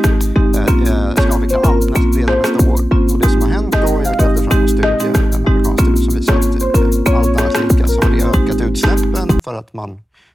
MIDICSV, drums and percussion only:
0, 0, Header, 1, 2, 480
1, 0, Start_track
1, 0, Tempo, 638298
1, 510, Time_signature, 4, 2, 24, 8
1, 7066, End_track
2, 0, Start_track
2, 0, Title_t, "Drums"
2, 29, Note_on_c, 9, 37, 90
2, 29, Note_on_c, 9, 82, 75
2, 104, Note_off_c, 9, 37, 0
2, 104, Note_off_c, 9, 82, 0
2, 160, Note_on_c, 9, 82, 57
2, 235, Note_off_c, 9, 82, 0
2, 403, Note_on_c, 9, 82, 53
2, 478, Note_off_c, 9, 82, 0
2, 509, Note_on_c, 9, 82, 75
2, 584, Note_off_c, 9, 82, 0
2, 642, Note_on_c, 9, 82, 42
2, 718, Note_off_c, 9, 82, 0
2, 878, Note_on_c, 9, 82, 51
2, 886, Note_on_c, 9, 37, 119
2, 953, Note_off_c, 9, 82, 0
2, 962, Note_off_c, 9, 37, 0
2, 988, Note_on_c, 9, 82, 71
2, 1063, Note_off_c, 9, 82, 0
2, 1123, Note_on_c, 9, 82, 53
2, 1198, Note_off_c, 9, 82, 0
2, 1233, Note_on_c, 9, 82, 46
2, 1309, Note_off_c, 9, 82, 0
2, 1365, Note_on_c, 9, 82, 51
2, 1440, Note_off_c, 9, 82, 0
2, 1471, Note_on_c, 9, 82, 71
2, 1546, Note_off_c, 9, 82, 0
2, 1599, Note_on_c, 9, 82, 55
2, 1674, Note_off_c, 9, 82, 0
2, 1712, Note_on_c, 9, 37, 90
2, 1788, Note_off_c, 9, 37, 0
2, 1834, Note_on_c, 9, 37, 98
2, 1837, Note_on_c, 9, 82, 54
2, 1909, Note_off_c, 9, 37, 0
2, 1912, Note_off_c, 9, 82, 0
2, 1950, Note_on_c, 9, 82, 74
2, 2025, Note_off_c, 9, 82, 0
2, 2080, Note_on_c, 9, 82, 56
2, 2155, Note_off_c, 9, 82, 0
2, 2322, Note_on_c, 9, 82, 52
2, 2397, Note_off_c, 9, 82, 0
2, 2429, Note_on_c, 9, 82, 75
2, 2504, Note_off_c, 9, 82, 0
2, 2563, Note_on_c, 9, 82, 43
2, 2639, Note_off_c, 9, 82, 0
2, 2797, Note_on_c, 9, 82, 52
2, 2806, Note_on_c, 9, 37, 114
2, 2872, Note_off_c, 9, 82, 0
2, 2881, Note_off_c, 9, 37, 0
2, 2909, Note_on_c, 9, 82, 68
2, 2984, Note_off_c, 9, 82, 0
2, 3043, Note_on_c, 9, 82, 55
2, 3119, Note_off_c, 9, 82, 0
2, 3154, Note_on_c, 9, 82, 47
2, 3230, Note_off_c, 9, 82, 0
2, 3285, Note_on_c, 9, 82, 53
2, 3360, Note_off_c, 9, 82, 0
2, 3391, Note_on_c, 9, 82, 68
2, 3466, Note_off_c, 9, 82, 0
2, 3521, Note_on_c, 9, 82, 53
2, 3596, Note_off_c, 9, 82, 0
2, 3632, Note_on_c, 9, 37, 90
2, 3707, Note_off_c, 9, 37, 0
2, 3758, Note_on_c, 9, 82, 55
2, 3833, Note_off_c, 9, 82, 0
2, 3871, Note_on_c, 9, 37, 92
2, 3871, Note_on_c, 9, 82, 73
2, 3946, Note_off_c, 9, 37, 0
2, 3946, Note_off_c, 9, 82, 0
2, 4002, Note_on_c, 9, 82, 53
2, 4077, Note_off_c, 9, 82, 0
2, 4243, Note_on_c, 9, 82, 52
2, 4318, Note_off_c, 9, 82, 0
2, 4349, Note_on_c, 9, 82, 76
2, 4424, Note_off_c, 9, 82, 0
2, 4483, Note_on_c, 9, 82, 41
2, 4558, Note_off_c, 9, 82, 0
2, 4589, Note_on_c, 9, 82, 53
2, 4664, Note_off_c, 9, 82, 0
2, 4718, Note_on_c, 9, 82, 49
2, 4726, Note_on_c, 9, 37, 117
2, 4793, Note_off_c, 9, 82, 0
2, 4802, Note_off_c, 9, 37, 0
2, 4828, Note_on_c, 9, 82, 66
2, 4903, Note_off_c, 9, 82, 0
2, 4963, Note_on_c, 9, 82, 53
2, 5038, Note_off_c, 9, 82, 0
2, 5074, Note_on_c, 9, 82, 47
2, 5149, Note_off_c, 9, 82, 0
2, 5205, Note_on_c, 9, 82, 53
2, 5280, Note_off_c, 9, 82, 0
2, 5311, Note_on_c, 9, 82, 71
2, 5386, Note_off_c, 9, 82, 0
2, 5440, Note_on_c, 9, 82, 53
2, 5515, Note_off_c, 9, 82, 0
2, 5550, Note_on_c, 9, 82, 52
2, 5552, Note_on_c, 9, 37, 94
2, 5626, Note_off_c, 9, 82, 0
2, 5627, Note_off_c, 9, 37, 0
2, 5674, Note_on_c, 9, 37, 98
2, 5677, Note_on_c, 9, 82, 52
2, 5749, Note_off_c, 9, 37, 0
2, 5752, Note_off_c, 9, 82, 0
2, 5790, Note_on_c, 9, 82, 78
2, 5865, Note_off_c, 9, 82, 0
2, 5920, Note_on_c, 9, 82, 55
2, 5995, Note_off_c, 9, 82, 0
2, 6031, Note_on_c, 9, 37, 94
2, 6031, Note_on_c, 9, 82, 44
2, 6106, Note_off_c, 9, 37, 0
2, 6106, Note_off_c, 9, 82, 0
2, 6163, Note_on_c, 9, 82, 52
2, 6238, Note_off_c, 9, 82, 0
2, 6269, Note_on_c, 9, 36, 124
2, 6269, Note_on_c, 9, 82, 73
2, 6344, Note_off_c, 9, 82, 0
2, 6345, Note_off_c, 9, 36, 0
2, 6404, Note_on_c, 9, 82, 42
2, 6479, Note_off_c, 9, 82, 0
2, 6638, Note_on_c, 9, 82, 51
2, 6646, Note_on_c, 9, 37, 114
2, 6713, Note_off_c, 9, 82, 0
2, 6722, Note_off_c, 9, 37, 0
2, 6748, Note_on_c, 9, 82, 70
2, 6823, Note_off_c, 9, 82, 0
2, 6883, Note_on_c, 9, 82, 52
2, 6958, Note_off_c, 9, 82, 0
2, 6989, Note_on_c, 9, 36, 91
2, 6993, Note_on_c, 9, 82, 47
2, 7064, Note_off_c, 9, 36, 0
2, 7066, Note_off_c, 9, 82, 0
2, 7066, End_track
0, 0, End_of_file